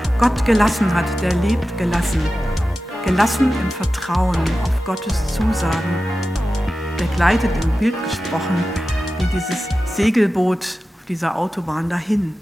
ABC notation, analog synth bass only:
X:1
M:4/4
L:1/16
Q:"Swing 16ths" 1/4=95
K:Ebdor
V:1 name="Analog synth bass" clef=bass
B,,,2 A,,,2 z4 =D,,2 z2 A,,,4 | F,, z8 z2 =D,, B,,,2 z2 | E,,,2 D,,2 z4 A,,,2 z2 D,,4 | B,,, z12 z3 |]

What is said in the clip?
Gott gelassen hat, der lebt gelassen. Gelassen im Vertrauen auf Gottes Zusagen. Der gleitet im Bild gesprochen wie dieses Segelboot auf dieser Autobahn dahin,